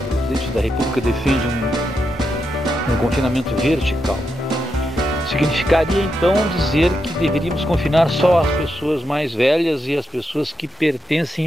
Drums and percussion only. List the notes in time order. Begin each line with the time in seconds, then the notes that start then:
0.11 kick, closed hi-hat
0.34 kick, snare, closed hi-hat
0.57 kick, closed hi-hat
0.80 snare, closed hi-hat
1.04 kick, closed hi-hat
1.26 kick, snare, closed hi-hat
1.38 closed hi-hat
1.49 closed hi-hat
1.73 snare, closed hi-hat
1.96 kick, closed hi-hat
2.19 kick, snare, closed hi-hat
2.43 closed hi-hat
2.65 snare, closed hi-hat
2.89 kick, snare, closed hi-hat
3.12 kick, snare, closed hi-hat
3.35 closed hi-hat
3.58 snare, closed hi-hat
3.81 kick, closed hi-hat
4.04 kick, snare, closed hi-hat
4.27 closed hi-hat
4.50 snare, closed hi-hat
4.74 kick, closed hi-hat
4.97 kick, snare, closed hi-hat
5.20 closed hi-hat
5.43 snare, closed hi-hat
5.67 kick, closed hi-hat
5.89 kick, snare, closed hi-hat
6.13 closed hi-hat
6.35 snare, closed hi-hat
6.59 kick, closed hi-hat
6.81 kick, snare
7.05 snare
7.28 high tom
7.51 high tom
7.74 kick, mid tom
7.85 mid tom
7.97 mid tom
8.08 mid tom
8.20 mid tom
8.31 floor tom
8.43 kick, crash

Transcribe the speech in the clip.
presidente da República defende um, um confinamento vertical. Significaria então dizer que deveríamos confinar só as pessoas mais velhas e as pessoas que pertencem